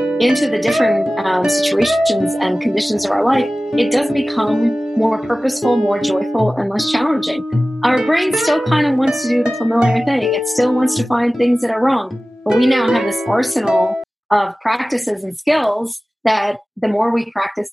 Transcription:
0.00 0.21 E2 medium
0.00 6.38 E3 medium
0.00 6.38 G#3 medium
0.00 1.42 D4 soft
0.00 0.31 B4 medium
0.29 0.65 D5 medium
0.67 1.36 E2 medium
0.67 1.46 E5 loud
1.06 1.77 G#4 medium
1.43 1.77 D4 medium
1.43 1.83 D5 medium
1.80 2.49 E2 medium
1.80 5.59 E5 medium
2.20 3.71 D4 soft
2.96 3.65 E2 medium
3.34 5.61 G#4 medium
3.72 4.46 D4 soft
4.10 4.79 E2 medium
4.47 6.00 D4 soft
5.22 5.92 E2 medium
5.62 6.34 G#4 medium
6.01 6.35 D4 soft
6.39 7.08 B2 medium
6.79 7.90 D#4 medium
7.52 8.22 B2 medium
7.91 8.29 D#4 medium
7.97 8.07 A4 medium
8.30 9.04 D#4 medium
8.30 9.10 B4 medium
8.66 9.36 B2 medium
9.05 10.57 D#4 soft
9.05 9.45 D5 medium
9.46 9.85 D#5 medium
9.82 10.51 B2 medium
9.82 10.18 F#5 medium
10.22 10.93 A4 medium
10.58 10.92 D#4 soft
10.96 11.66 A2 medium
11.34 12.88 E4 medium
12.10 12.80 A2 medium
12.50 14.04 G4 medium
12.50 12.90 B4 medium
12.88 13.63 E4 medium
12.88 13.61 C#5 medium
13.26 13.95 A2 medium
13.64 14.04 E4 soft
13.64 14.02 E5 medium

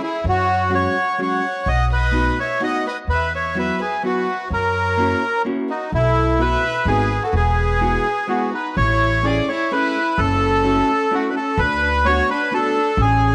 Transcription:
0.03 0.25 E4 medium
0.03 0.24 G#4 medium
0.24 0.85 F#2 medium
0.24 0.70 C#5 medium
0.29 0.74 F#4 loud
0.70 0.94 F#3 medium
0.70 0.94 G#3 medium
0.70 0.94 C#4 medium
0.70 0.94 F#4 medium
0.70 1.16 F#5 medium
0.75 1.21 C#5 loud
1.18 1.42 F#3 medium
1.18 1.42 G#3 medium
1.18 1.42 C#4 medium
1.18 1.42 F#4 medium
1.18 1.69 C#5 medium
1.23 1.65 F#5 medium
1.66 2.27 B1 medium
1.66 1.89 D#5 loud
1.66 1.90 F#5 medium
1.93 2.40 B4 loud
1.93 2.36 D#5 medium
2.11 2.36 A3 medium
2.11 2.36 B3 medium
2.11 2.37 D#4 medium
2.11 2.37 F#4 medium
2.40 2.62 C#5 medium
2.40 2.61 E5 medium
2.60 2.84 A3 medium
2.60 2.84 B3 soft
2.60 2.84 D#4 medium
2.60 2.85 F#4 medium
2.60 2.86 D#5 medium
2.60 2.84 F#5 medium
2.87 2.97 B4 medium
2.87 2.98 D#5 medium
3.07 3.69 E2 medium
3.07 3.33 B4 loud
3.12 3.32 E5 medium
3.34 3.58 C#5 medium
3.34 3.55 E5 medium
3.55 3.79 F#3 medium
3.55 3.79 B3 medium
3.55 3.79 E4 soft
3.55 3.80 F#4 medium
3.55 3.79 E5 medium
3.59 3.82 B4 medium
3.81 4.02 G#4 medium
3.81 4.03 B4 medium
4.03 4.27 F#3 medium
4.03 4.27 B3 medium
4.03 4.27 E4 soft
4.03 4.28 F#4 medium
4.03 4.48 F#4 medium
4.03 4.48 B4 medium
4.50 5.12 F#2 medium
4.50 5.42 A#4 loud
4.50 5.42 C#5 medium
4.97 5.21 A#3 medium
4.97 5.21 C#4 medium
4.97 5.21 E4 medium
4.97 5.22 F#4 medium
5.45 5.69 A#3 medium
5.45 5.69 C#4 medium
5.45 5.69 E4 medium
5.45 5.69 F#4 medium
5.70 5.91 D#4 medium
5.70 5.91 F#4 medium
5.92 6.53 B1 medium
5.92 6.42 E4 loud
5.92 6.36 A4 medium
6.39 6.62 A3 medium
6.39 6.63 B3 medium
6.39 6.63 E4 medium
6.39 6.63 F#4 medium
6.39 6.89 B4 loud
6.39 6.85 E5 medium
6.85 7.16 G#1 medium
6.85 7.10 G#3 medium
6.85 7.10 B3 medium
6.85 7.10 D#4 medium
6.85 7.11 F#4 medium
6.85 7.23 G#4 loud
6.90 7.21 B4 medium
7.23 7.35 F#4 medium
7.23 7.34 A4 medium
7.33 7.95 E1 medium
7.33 8.50 G#4 medium
7.38 8.27 B4 medium
7.81 8.04 G#3 medium
7.81 8.05 B3 medium
7.81 8.05 E4 medium
7.81 8.05 F#4 medium
8.27 8.52 G#3 medium
8.27 8.52 B3 medium
8.27 8.52 E4 medium
8.27 8.53 F#4 medium
8.27 8.54 F#4 medium
8.54 8.75 D#4 medium
8.54 8.76 B4 medium
8.77 9.38 A1 loud
8.77 9.22 E4 medium
8.77 9.25 C#5 loud
9.23 9.47 A3 medium
9.23 9.47 C#4 medium
9.23 9.48 E4 medium
9.23 9.48 G#4 medium
9.23 9.47 G#4 medium
9.23 9.49 D5 loud
9.48 9.72 E4 medium
9.48 9.72 C#5 medium
9.71 9.95 A3 medium
9.71 9.95 C#4 medium
9.71 9.95 E4 medium
9.71 10.17 E4 medium
9.71 9.95 G#4 medium
9.71 10.20 B4 loud
10.18 10.79 F#1 medium
10.18 11.09 C#4 medium
10.18 11.15 A4 loud
10.64 10.88 A3 medium
10.64 10.88 C#4 medium
10.64 10.89 E4 medium
10.64 10.89 F#4 medium
11.11 11.35 A3 medium
11.11 11.29 A3 medium
11.11 11.35 C#4 medium
11.11 11.36 E4 medium
11.11 11.36 F#4 medium
11.11 11.30 F#4 medium
11.29 11.36 D4 medium
11.29 11.35 B4 medium
11.36 11.59 C#4 medium
11.36 11.60 A4 medium
11.57 12.19 D2 loud
11.57 12.07 B4 loud
11.62 12.04 D4 medium
12.05 12.29 A3 medium
12.05 12.29 B3 medium
12.05 12.29 D4 medium
12.05 12.29 F#4 medium
12.05 12.28 F#4 medium
12.05 12.30 C#5 loud
12.30 12.52 D4 medium
12.30 12.54 B4 medium
12.52 12.75 A3 medium
12.52 12.75 B3 medium
12.52 12.76 D4 medium
12.52 12.97 D4 medium
12.52 12.76 F#4 medium
12.52 13.01 A4 loud
12.97 13.35 A1 loud
12.97 13.35 C#4 medium
12.97 13.35 G#4 loud

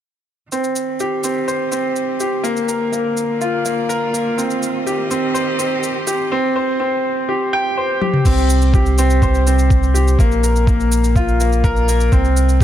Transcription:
0.51 2.45 D#3 medium
0.51 0.75 C4 medium
0.51 shaker soft
0.64 shaker soft
0.76 shaker soft
0.90 3.22 C4 medium
1.00 1.23 G4 medium
1.00 shaker soft
1.24 1.38 C4 medium
1.24 shaker medium
1.37 3.05 G4 medium
1.37 2.44 D#5 medium
1.48 1.62 C5 medium
1.48 shaker soft
1.72 1.95 C4 medium
1.72 shaker medium
1.96 shaker soft
2.20 2.44 G4 medium
2.20 shaker medium
2.44 4.38 D3 medium
2.44 2.67 A#3 medium
2.44 shaker soft
2.57 shaker soft
2.68 2.92 A#4 medium
2.68 shaker medium
2.92 3.16 A#3 medium
2.92 shaker soft
3.08 5.16 A#3 medium
3.17 shaker medium
3.31 5.15 F4 medium
3.31 4.38 D5 medium
3.41 3.64 F4 medium
3.41 shaker soft
3.65 3.89 A#3 medium
3.65 shaker medium
3.89 4.13 A#4 medium
3.89 shaker soft
4.13 4.37 A#3 medium
4.13 shaker medium
4.38 6.32 D#3 medium
4.38 4.61 C4 medium
4.38 shaker soft
4.50 shaker soft
4.63 shaker medium
4.78 6.33 D#5 medium
4.84 6.32 C4 medium
4.84 5.10 G4 medium
4.84 shaker soft
5.11 5.25 C4 medium
5.11 shaker medium
5.25 6.32 G4 medium
5.34 5.49 C5 medium
5.34 shaker soft
5.59 5.82 C4 medium
5.59 shaker medium
5.83 shaker soft
6.07 6.31 G4 medium
6.07 shaker medium
6.32 6.55 C4 medium
6.56 6.79 C5 medium
6.80 7.03 C4 medium
7.29 7.52 G4 medium
7.53 7.76 G5 medium
7.77 8.00 C5 medium
8.01 8.15 G4 medium
8.01 high tom medium
8.14 mid tom medium
8.25 10.17 C2 medium
8.25 8.49 C4 medium
8.25 kick medium
8.25 crash medium
8.25 shaker soft
8.38 shaker soft
8.50 shaker medium
8.62 shaker soft
8.74 8.97 G4 medium
8.74 kick loud
8.74 shaker soft
8.86 shaker soft
8.98 9.12 C4 medium
8.98 shaker medium
9.10 shaker soft
9.22 9.36 C5 medium
9.22 kick medium
9.22 shaker soft
9.35 shaker soft
9.47 9.70 C4 medium
9.47 shaker medium
9.59 shaker soft
9.70 kick medium
9.70 shaker soft
9.83 shaker soft
9.94 10.18 G4 medium
9.94 shaker medium
10.08 shaker soft
10.19 12.10 A#1 medium
10.19 10.42 A#3 medium
10.19 kick loud
10.19 shaker soft
10.32 shaker soft
10.44 10.66 A#4 medium
10.44 shaker medium
10.56 shaker soft
10.67 10.91 A#3 medium
10.67 kick loud
10.67 shaker soft
10.80 shaker soft
10.92 shaker medium
11.04 shaker soft
11.16 11.39 F4 medium
11.16 kick loud
11.16 shaker soft
11.28 shaker soft
11.40 11.63 A#3 medium
11.40 shaker medium
11.53 shaker soft
11.64 11.87 A#4 medium
11.64 kick loud
11.64 shaker soft
11.76 shaker soft
11.89 12.12 A#3 medium
11.89 shaker medium
12.00 shaker soft
12.12 12.63 C2 medium
12.12 12.36 C4 medium
12.12 kick loud
12.12 shaker soft
12.25 shaker soft
12.37 shaker medium
12.49 shaker soft

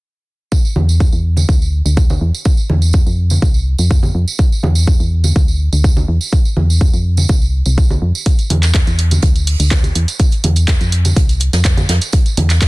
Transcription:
0.52 kick loud
0.52 tambourine medium
0.65 tambourine soft
0.76 1.09 E2 medium
0.76 high conga medium
0.89 tambourine medium
1.00 kick loud
1.00 tambourine medium
1.12 1.45 E2 medium
1.12 tambourine soft
1.37 tambourine medium
1.37 high conga medium
1.49 1.82 D2 medium
1.49 kick loud
1.49 tambourine medium
1.62 tambourine soft
1.86 2.18 D2 medium
1.86 tambourine medium
1.97 kick loud
1.97 tambourine medium
2.10 tambourine soft
2.10 high conga medium
2.21 2.32 E2 medium
2.34 tambourine medium
2.45 kick loud
2.45 tambourine medium
2.57 tambourine soft
2.70 3.03 E2 medium
2.70 high conga medium
2.82 tambourine medium
2.93 kick loud
2.93 tambourine medium
3.06 3.39 F2 medium
3.06 tambourine soft
3.30 tambourine medium
3.30 high conga medium
3.42 3.75 C2 loud
3.42 kick loud
3.42 tambourine medium
3.54 tambourine soft
3.79 4.11 F2 medium
3.79 tambourine medium
3.91 kick loud
3.91 tambourine medium
4.03 tambourine soft
4.03 high conga medium
4.15 4.25 F2 medium
4.28 tambourine medium
4.39 kick loud
4.39 tambourine medium
4.52 tambourine soft
4.63 4.96 E2 medium
4.63 high conga medium
4.75 tambourine medium
4.87 kick loud
5.00 5.32 E2 medium
5.00 tambourine soft
5.24 tambourine medium
5.24 high conga medium
5.36 5.69 D2 medium
5.36 kick loud
5.48 tambourine soft
5.73 6.05 D2 medium
5.73 tambourine medium
5.84 kick loud
5.84 tambourine medium
5.97 tambourine soft
5.97 high conga medium
6.08 6.19 E2 medium
6.21 tambourine medium
6.33 kick loud
6.33 tambourine medium
6.45 tambourine soft
6.57 6.90 E2 medium
6.57 high conga medium
6.70 tambourine medium
6.81 kick loud
6.93 7.26 F2 medium
6.93 tambourine soft
7.17 tambourine medium
7.17 high conga medium
7.29 7.62 C2 medium
7.29 kick loud
7.29 tambourine medium
7.42 tambourine soft
7.66 7.98 C2 medium
7.66 tambourine medium
7.78 kick loud
7.78 tambourine medium
7.90 tambourine soft
7.90 high conga medium
8.02 8.12 F2 medium
8.15 tambourine medium
8.26 kick loud
8.26 closed hi-hat medium
8.38 closed hi-hat soft
8.38 tambourine soft
8.50 8.83 E2 medium
8.50 closed hi-hat medium
8.50 high conga medium
8.63 snare soft
8.63 clap soft
8.63 closed hi-hat soft
8.63 tambourine medium
8.74 kick medium
8.74 snare loud
8.74 clap loud
8.74 closed hi-hat medium
8.74 tambourine medium
8.87 9.19 E2 medium
8.87 closed hi-hat soft
8.87 tambourine soft
8.99 closed hi-hat medium
9.11 closed hi-hat soft
9.11 tambourine medium
9.11 high conga medium
9.22 9.56 D2 loud
9.22 kick loud
9.22 closed hi-hat medium
9.22 tambourine medium
9.36 closed hi-hat soft
9.36 tambourine soft
9.47 closed hi-hat medium
9.47 open hi-hat medium
9.60 9.92 D2 medium
9.60 closed hi-hat soft
9.60 tambourine medium
9.71 kick loud
9.71 snare loud
9.71 clap loud
9.71 closed hi-hat medium
9.83 closed hi-hat soft
9.83 tambourine soft
9.83 high conga medium
9.95 10.06 E2 medium
9.95 closed hi-hat medium
10.08 closed hi-hat soft
10.08 tambourine medium
10.19 kick loud
10.19 closed hi-hat medium
10.19 tambourine medium
10.32 closed hi-hat soft
10.32 tambourine soft
10.44 10.77 E2 loud
10.44 closed hi-hat medium
10.44 high conga medium
10.56 closed hi-hat soft
10.56 tambourine medium
10.68 kick medium
10.68 snare loud
10.68 clap loud
10.68 closed hi-hat medium
10.68 tambourine medium
10.81 11.13 F2 medium
10.81 closed hi-hat soft
10.81 tambourine soft
10.92 closed hi-hat medium
11.05 closed hi-hat soft
11.05 tambourine medium
11.05 high conga medium
11.16 11.49 C2 medium
11.16 kick loud
11.16 closed hi-hat medium
11.29 closed hi-hat soft
11.29 tambourine soft
11.40 closed hi-hat medium
11.53 11.86 F2 medium
11.53 snare soft
11.53 closed hi-hat soft
11.53 tambourine medium
11.64 kick medium
11.64 snare loud
11.64 clap loud
11.64 closed hi-hat medium
11.64 tambourine medium
11.77 closed hi-hat soft
11.77 tambourine soft
11.77 high conga medium
11.89 11.99 F2 medium
11.89 snare soft
11.89 closed hi-hat medium
12.01 closed hi-hat soft
12.01 tambourine medium
12.12 kick loud
12.12 closed hi-hat medium
12.12 tambourine medium
12.26 closed hi-hat soft
12.26 tambourine soft
12.37 12.67 E2 loud
12.37 closed hi-hat medium
12.37 high conga medium
12.50 snare soft
12.50 clap soft
12.50 closed hi-hat soft
12.50 tambourine medium
12.61 kick medium
12.61 snare loud
12.61 clap loud
12.61 closed hi-hat medium
12.61 tambourine medium

